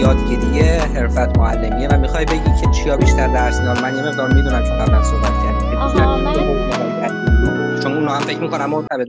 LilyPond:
<<
  \new Staff \with { instrumentName = "Ambient pad" } { \time 4/4 \key b \mixolydian \tempo 4 = 81 << { r1 | <dis'' cis'''>1 | r1 | } \\ { <b' fis''>1~ | <b' fis''>1 | fis''1 | } >> }
  \new Staff \with { instrumentName = "Harmonica" } { \time 4/4 \key b \mixolydian b'4 r2. | a''8 fis''4. dis''8 cis''4 dis''8~ | dis''4 e''8 fis''4. r4 | }
  \new Staff \with { instrumentName = "Felt piano" } { \time 4/4 \key b \mixolydian << { r4. dis''8 e''16 fis''16 fis''8 gis''16 a''16 b''8 | r1 | r1 | } \\ { <a b cis' e' gis'>1 | <fis b cis' dis' a'>1 | <fis b e' fis' gis'>2 <fis b cis' dis' gis' a'>2 | } >> }
  \new Staff \with { instrumentName = "Clean electric guitar" } { \time 4/4 \key b \mixolydian <fis b e' a'>8 <b e' a'>8 b4 e'8 a'8 <b e' a'>4 | b,8 <a cis' dis'>8 a4 cis'8 dis'8 <a cis' dis'>4 | e8 <gis fis'>8 gis4 b,8 fis'8 <a dis' fis'>4 | }
  \new Staff \with { instrumentName = "808-style bass" } { \clef bass \time 4/4 \key b \mixolydian fis,,8 cis,16 fis,,8 cis,8 fis,,8. fis,,8. fis,,8. | b,,8. fis,16 r8. b,,8 a,,16 b,,4. | e,,4 r8. b,,16 r2 | }
  \new DrumStaff \with { instrumentName = "Drums" } \drummode { \time 4/4 <hh bd>8 hh16 bd16 <hc hh>8 hh16 bd16 hh8 <hh bd>8 <hc hh>16 bd16 <hh bd>8 | <hh bd>8 hh8 <hc hh>8 hh16 bd16 hh8 <hh bd>8 <hc hh>8 hh8 | <hh bd>8 hh8 <hc hh>8 hh16 bd16 hh8 hh8 <hc hh>8 hho8 | }
>>